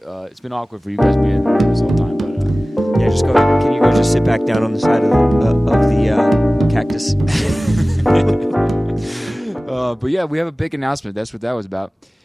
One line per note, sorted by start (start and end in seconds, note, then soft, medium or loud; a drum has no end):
0.98 1.37 C2 medium
0.98 1.41 A#3 medium
0.98 1.41 D4 medium
0.98 1.42 D#4 medium
0.98 1.42 G4 medium
0.98 muted conga soft
1.46 2.50 A#3 medium
1.46 2.48 D4 medium
1.46 2.48 D#4 medium
1.46 1.53 F4 medium
1.55 2.52 G4 medium
1.59 1.82 A#1 medium
1.59 high conga medium
1.89 2.03 A1 medium
1.89 low conga medium
2.20 muted fingered electric bass stroke soft
2.20 muted conga medium
2.37 2.59 G1 medium
2.49 low conga soft
2.77 2.94 A4 soft
2.77 2.93 C5 soft
2.77 high conga medium
2.94 3.05 A1 medium
2.94 3.06 G4 medium
2.94 3.06 A#4 medium
2.94 high conga medium
3.07 3.30 F1 medium
3.07 3.23 F4 medium
3.07 3.23 A4 medium
3.24 3.52 D#4 soft
3.24 3.52 G4 soft
3.34 3.60 G1 medium
3.34 3.76 B3 medium
3.34 3.77 D4 medium
3.34 3.77 F4 medium
3.34 3.77 A4 loud
3.34 muted conga soft
3.81 4.30 A1 medium
3.81 4.74 B3 medium
3.81 4.74 D4 medium
3.81 4.75 F4 medium
3.81 4.75 A4 medium
3.96 high conga medium
4.25 muted conga soft
4.55 muted conga medium
4.82 5.10 B3 medium
4.82 5.13 D4 medium
4.82 5.13 F4 medium
4.82 5.14 A4 medium
4.82 low conga soft
5.11 5.36 C#2 medium
5.11 5.66 B3 medium
5.11 5.66 D#4 medium
5.11 5.67 E4 medium
5.11 5.67 G#4 medium
5.11 high conga soft
5.31 high conga medium
5.44 5.67 A#1 medium
5.71 6.09 C2 medium
5.71 6.13 A#3 medium
5.71 6.13 D4 medium
5.71 6.14 D#4 medium
5.71 6.14 G4 medium
5.71 muted conga soft
6.17 7.22 A#3 medium
6.17 7.23 D4 medium
6.17 7.23 D#4 medium
6.17 7.23 G4 medium
6.32 6.55 A#1 medium
6.32 high conga medium
6.61 6.75 A1 medium
6.61 muted conga soft
6.61 low conga medium
6.90 muted fingered electric bass stroke soft
6.90 muted conga soft
7.08 7.31 G1 medium
7.20 low conga soft
7.49 high conga medium
7.67 7.77 A1 medium
7.67 high conga medium
7.80 8.03 F1 medium
8.06 8.32 G1 medium
8.06 8.49 B3 loud
8.06 8.49 D4 medium
8.06 8.49 F4 medium
8.06 8.50 A4 loud
8.10 muted conga soft
8.53 9.02 A1 medium
8.53 9.46 B3 medium
8.53 9.47 D4 medium
8.53 9.47 F4 medium
8.53 9.48 G4 medium
8.69 high conga medium
8.98 muted conga soft
9.28 muted conga medium
9.55 9.83 B3 medium
9.55 9.85 D4 medium
9.55 9.86 F4 medium
9.55 9.86 A4 medium
9.55 muted fingered electric bass stroke soft
9.55 low conga medium
9.75 9.87 C2 medium
9.84 10.17 C#2 medium
9.84 10.39 B3 medium
9.84 10.40 D#4 medium
9.84 10.40 E4 medium
9.84 10.40 G#4 medium
9.84 high conga medium
10.04 high conga medium
10.17 10.39 B1 medium